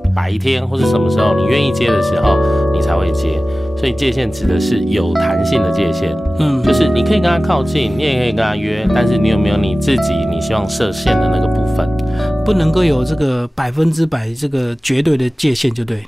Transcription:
0.04 F#2
0.79 C#3 A3 E4 F#4 B4
1.19 C#5
1.88 D5
2.23 C#2 E4 C#5
2.27 F#4 A4
4.43 E2 G3 B3 D4
4.49 F#4
5.15 E5
5.55 C#5
6.25 E2
6.63 D#2 G3 A#3 C#4 F4 D#5
6.68 G4
8.84 D2 F#3 A3
8.90 E4 F#4 D5
9.98 E5
11.06 A1 B3 D4 C#5 F#5
11.11 F#4
12.20 D5

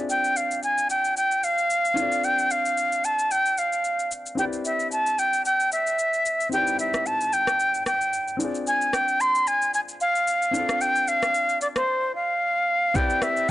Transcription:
Already playing: C4 D4 F4 G#4 D5
0.10 G5, shaker
0.24 shaker
0.36 F5, shaker
0.51 shaker
0.63 G#5, shaker
0.78 shaker
0.90 G5, shaker
1.05 shaker
1.17 G5, shaker
1.31 shaker
1.43 F5, shaker
1.58 shaker
1.70 shaker
1.85 shaker
1.94 C4 D4 F4, shaker
2.00 A4 D5
2.12 shaker
2.24 G5, shaker
2.39 shaker
2.51 F5, shaker
2.65 shaker
2.77 shaker
2.92 shaker
3.04 A5, shaker
3.19 shaker
3.31 G5, shaker
3.46 shaker
3.58 F5, shaker
3.73 shaker
3.84 shaker
3.99 shaker
4.11 shaker
4.26 shaker
4.35 C4 D4 G4 G5, shaker
4.41 E4 B4 D5
4.53 shaker
4.65 E5, shaker
4.80 shaker
4.92 A5, shaker
5.06 shaker
5.18 G5, shaker
5.33 shaker
5.45 G5, shaker
5.60 shaker
5.72 E5, shaker
5.87 shaker
5.99 shaker
6.14 shaker
6.26 shaker
6.40 shaker
6.49 C4 D#4 G4 G5, shaker
6.55 E4 B4 D5
6.67 shaker
6.79 E5, shaker
6.94 cross-stick, shaker
7.06 A5, shaker
7.21 shaker
7.33 G5, shaker
7.47 cross-stick, shaker
7.60 shaker
7.74 shaker
7.86 G5, cross-stick, shaker
8.01 shaker
8.13 shaker
8.28 shaker
8.37 C4 D4 F4, shaker
8.43 G#4 D5
8.55 shaker
8.67 G#5, shaker
8.81 shaker
8.93 G5, cross-stick, shaker
9.08 shaker
9.20 C6, shaker
9.35 shaker
9.47 G#5, shaker
9.62 shaker
9.74 G#5, shaker
9.89 shaker
10.01 F5, shaker
10.15 shaker
10.27 shaker
10.42 shaker
10.51 C4 D4 F4, shaker
10.57 A4 D5
10.69 cross-stick, shaker
10.81 G5, shaker
10.96 shaker
11.08 F5, shaker
11.23 cross-stick, shaker
11.34 shaker
11.49 shaker
11.61 D5, shaker
11.76 C5, cross-stick, shaker
12.15 F5
12.94 C4 E4 G4 B4 D5 G5, kick, shaker
13.10 shaker
13.22 E5, cross-stick, shaker
13.37 shaker

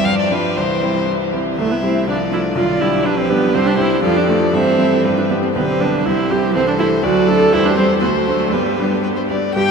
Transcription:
0.05 G2 F3 F5
0.19 D5
0.31 G3 D4 F4 B4
0.56 C2 E3 C5
0.83 G3 C4 E4
1.33 G3 C4 E4
1.57 C2 A3 E4 E5
1.71 B3
1.82 G3 C4 E4 G4
2.07 C2 F3 D4 F4 D5
2.31 A3 D4 E4 F4
2.55 B1 D3 F4 D5
2.80 G3 D4 E4 G4
3.05 F3 D4 G4 B4
3.18 C4
3.30 G3 B3 D4 G4
3.54 C2 G3 C4 G4 C5
3.67 D4
3.78 G3 C4 E4 G4
4.03 F2 F3 F4 A4 D5
4.17 D4
4.29 A3 D4 F4
4.53 G2 E3 C4 A4 E5
4.78 G3 C4 E4
5.04 G2 G4 B4
5.18 D4
5.30 G3 B3 G4
5.43 C4
5.54 B1 D3 B3 G4 B4
5.68 C4
5.80 G3 B3 D4 G4
6.04 C2 G3 E4 G4 C5
6.30 C4 E4 G4
6.54 C2 E3 C4 A4 C5
6.68 D4
6.79 A3 E4 A4
7.03 D2 F#3 F#4 A4 D5
7.28 A3 D4 A4
7.52 E2 G3 E4 G4 C5
7.65 D4
7.77 G3 C4 C5
8.00 D2 A3 B3 F#4 C5
8.27 F#3 A3 D4 C5
8.52 G2 G3 B3 G4 B4
8.79 G3 D4 B4
9.03 B4
9.17 C5
9.29 G3 D4 B4 D5
9.55 G2 G3 G4 G5

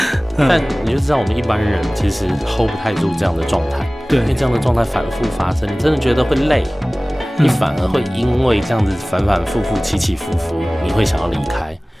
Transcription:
Already playing: C#4 A4 E5 F#5
0.02 closed hi-hat
0.13 A1 C#4, kick, closed hi-hat
0.30 closed hi-hat
0.41 E1 B3 C#4 E4 G#4
0.58 B3 C#4 E4 G#4, closed hi-hat
0.70 cross-stick, snare, closed hi-hat
0.87 E1 G#5, closed hi-hat
0.98 kick, open hi-hat
1.15 B3 C#4 E4 G#4, cross-stick
1.27 E2, kick, closed hi-hat
1.44 closed hi-hat
1.55 B3 C#4 E4 G#4
1.72 B3 C#4 E4 G#4
1.83 A1, snare, closed hi-hat
2.00 B3 C#4 E4 G#4, kick, cross-stick, closed hi-hat
2.12 open hi-hat
2.29 C#2, closed hi-hat
2.31 closed hi-hat
2.35 closed hi-hat
2.37 closed hi-hat
2.39 A1, closed hi-hat
2.41 closed hi-hat
2.58 closed hi-hat
2.68 B3 C#4 E4 A4
2.85 B3 C#4 E4 G#4, closed hi-hat
2.97 E2, snare, closed hi-hat
3.14 closed hi-hat
3.25 C#2, kick, open hi-hat
3.41 B3 C#4 E4 G#4, cross-stick, closed hi-hat
3.54 closed hi-hat
3.71 closed hi-hat
3.81 B3 C#4 E4 G#4, kick
4.09 A1 B3 C#4 E4 B4, snare, closed hi-hat
4.27 kick, closed hi-hat
4.38 B3 C#4 E4 G#4, open hi-hat
4.47 closed hi-hat
4.55 C#2
4.66 F#1, kick, closed hi-hat
4.84 closed hi-hat
4.94 E1 A3 C#4 E4 G#4
5.01 E5
5.11 A3 C#4 E4 G#4, closed hi-hat
5.24 F#5, cross-stick, snare, closed hi-hat
5.40 E1, closed hi-hat
5.51 kick, open hi-hat
5.67 A3 C#4 E4 G#4, cross-stick, closed hi-hat
5.79 C#2, kick, closed hi-hat
5.97 closed hi-hat
6.07 A3 C#4 E4 G#4
6.24 A3 C#4 E4 G#4
6.36 F#1, snare, closed hi-hat
6.52 A3 C#4 E4 G#4, kick, cross-stick, closed hi-hat
6.65 open hi-hat
6.82 B1, closed hi-hat
6.93 F#1, closed hi-hat
7.10 closed hi-hat
7.20 A3 C#4 E4 A4
7.37 A3 C#4 E4 G#4, closed hi-hat
7.49 C#2, snare, closed hi-hat
7.66 closed hi-hat
7.78 F#2, kick, open hi-hat
7.94 A3 C#4 E4 G#4, cross-stick, closed hi-hat
8.06 closed hi-hat
8.23 C#2, closed hi-hat
8.34 kick
8.51 A3 C#4 E4 A4
8.63 snare, closed hi-hat
8.79 A3 C#4 E4 A4, kick, closed hi-hat
8.90 A3 C#4 E4 G#4, open hi-hat
9.07 closed hi-hat
9.19 A1, kick, closed hi-hat
9.36 closed hi-hat
9.47 E1 B3 C#4 E4 G#4
9.64 B3 C#4 E4 G#4, closed hi-hat
9.76 cross-stick, snare, closed hi-hat
9.93 E1, closed hi-hat
10.04 kick, open hi-hat
10.21 B3 C#4 E4 G#4 G#5, cross-stick, closed hi-hat
10.32 E2, kick, closed hi-hat
10.49 closed hi-hat
10.60 B3 C#4 E4 G#4
10.77 B3 C#4 E4 G#4
10.89 A1, snare, closed hi-hat
11.05 B3 C#4 E4 G#4, kick, cross-stick, closed hi-hat
11.18 open hi-hat
11.34 C#2, closed hi-hat
11.46 A1, closed hi-hat

